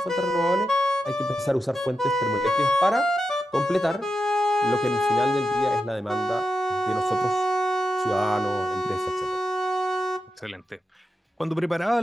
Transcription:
0.09 B4
0.69 C#5
1.05 D5
1.75 C#5
1.99 B4
2.46 C#5
2.94 F5
3.18 F#5
3.30 D5
3.53 C#5
3.89 A4
4.02 G#4
6.09 F#4

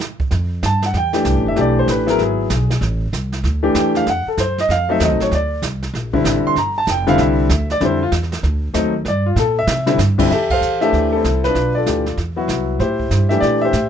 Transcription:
0.00 snare
0.20 kick
0.31 F2, brush sweep, kick, snare
0.63 G2 A5, kick, snare, hi-hat pedal
0.82 F#5, snare
0.93 E2 G5, brush sweep, kick, snare
1.13 E3 A3 D4 G4, snare
1.25 C2, kick, snare, hi-hat pedal
1.36 A1
1.46 F1 E5
1.56 B1 E3 A3 D4 G4, brush sweep, kick, snare
1.60 D5
1.79 C5
1.87 A1 B4, kick, snare, hi-hat pedal
2.06 F#3 B3 E4 G#4 A#4, snare
2.18 G#1 G#4, brush sweep, kick, snare
2.50 B1, kick, snare, hi-hat pedal
2.71 snare
2.81 A1, brush sweep, kick, snare
3.13 C2, kick, snare, hi-hat pedal
3.32 snare
3.43 D2, brush sweep, snare
3.63 E3 A3 D4 G4
3.75 E2 G5, kick, snare, hi-hat pedal
3.95 F5, snare
4.06 F2 F#5, brush sweep, kick, snare
4.26 A4, muted upright bass stroke
4.37 F#2 C5, kick, snare, hi-hat pedal
4.58 D#5, snare
4.69 F2 F5, brush sweep, kick, snare
4.89 F#3 A3 C4 D#4 E5
5.00 D#2, kick, snare, hi-hat pedal
5.04 D#5
5.10 C2
5.20 A1 C#5, snare
5.31 D2 D5, brush sweep, kick, snare
5.62 C2, kick, snare, hi-hat pedal
5.83 snare
5.94 A#1, brush sweep, kick, snare
6.13 D3 G3 C4 E4, kick
6.25 A1, kick, snare, hi-hat pedal
6.44 C6, muted upright bass stroke
6.56 G1 A#5, brush sweep, kick, snare
6.78 A5
6.87 F1 G5, kick, snare, hi-hat pedal
7.07 D3 G3 C4 E4 F5, snare
7.18 C2 E5, brush sweep, kick, snare
7.49 D2, snare, hi-hat pedal
7.70 D5, snare
7.80 F2 D3 G3 C4 E4, brush sweep, kick, snare
7.85 C5
8.03 F4
8.12 E2, kick, snare, hi-hat pedal
8.23 snare
8.32 snare
8.43 D2, brush sweep, snare
8.74 D#2 F#3 A3 C4 D#4, kick, snare, hi-hat pedal
9.05 G2 D5, brush sweep, kick, snare
9.26 F4
9.36 A#2 A4, snare, hi-hat pedal
9.59 E5
9.67 C3, snare
9.86 D3 G3 C4 E4, snare
9.98 G2, snare, hi-hat pedal
10.18 F2 D3 G3 C4 E4, kick, crash
10.30 F2 G4 A4 E5, brush sweep, snare
10.50 A4 C5 F5, kick, crash
10.61 E2, hi-hat pedal
10.81 E3 A3 D4 G4 A4 E5, snare
10.93 D2, brush sweep, snare
11.13 C4 E4 A4
11.24 C2, kick, snare, hi-hat pedal
11.44 D4 F4 B4, snare
11.55 B1, brush sweep, kick, snare
11.75 F4 A4 D5
11.86 D2 E3 A3 D4 G4, kick, snare, hi-hat pedal
12.06 snare
12.17 E2, brush sweep, kick, snare
12.36 F#3 B3 E4 F#4
12.48 C2, kick, snare, hi-hat pedal
12.79 A2 E4 G4 C5, brush sweep, kick, snare
13.00 kick
13.11 G2, snare, hi-hat pedal
13.29 E3 A3 D4 G4 E5, snare
13.40 A#2 D5, brush sweep, kick, snare
13.45 G4
13.62 G4 C5 E5
13.73 A2, kick, snare, hi-hat pedal

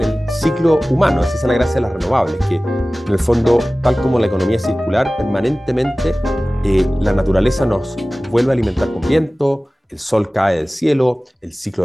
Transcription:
0.01 G#1 D#5, kick, snare
0.28 D5
0.41 A#1 F4 G#4 C5, brush sweep, kick, snare
0.68 D5
0.81 C2, kick, snare, hi-hat pedal
1.06 G#3 C4 D4 G4 F5, snare
1.20 D2 D5, kick, snare
1.46 A#3 C4 F4 G4 C5
1.60 D#2 G4 A#4, brush sweep, kick, snare
2.00 F2, kick, snare, hi-hat pedal
2.26 A#4, snare
2.39 G2 G4, kick, snare
2.64 A#3 C4 F4 G4 C5
2.79 D#2
2.93 snare
3.06 floor tom
3.19 D2, mid tom
3.32 snare
3.44 A#3 C4 F4 G4 D#5, snare
3.59 C2 D5, snare, hi-hat pedal
3.83 C5, kick, crash
3.97 F2 G#3 C4 D#4 G4 A#4, brush sweep, kick
4.24 C5
4.39 C5, snare, hi-hat pedal
4.64 G#3 C4 D#4 G4 D#5
4.79 D#5
5.05 C5 D5 G5, muted upright bass stroke
5.18 A#1 G#3 C4 D4 F4, brush sweep, kick
5.44 snare
5.84 F5
5.98 E1 D5, snare, hi-hat pedal
6.11 snare
6.23 G#3 C4 D#4 G4 G#4 C5, snare
6.37 F1, brush sweep, kick
6.78 G#3 C4 D#4 G4, snare, hi-hat pedal
7.04 D#4 A#4, snare
7.44 C5
7.57 A#1 F4 G#4 D5, brush sweep, kick
7.96 G#3 C4 D4 F4, hi-hat pedal
8.10 snare
8.24 floor tom
8.37 snare, hi-hat pedal
8.63 kick, crash
8.76 D#2 G3 A#3 C4 F4 A#4, kick, snare
9.02 D#2 G3 A#3 C4 F4 A#4, kick, snare, crash

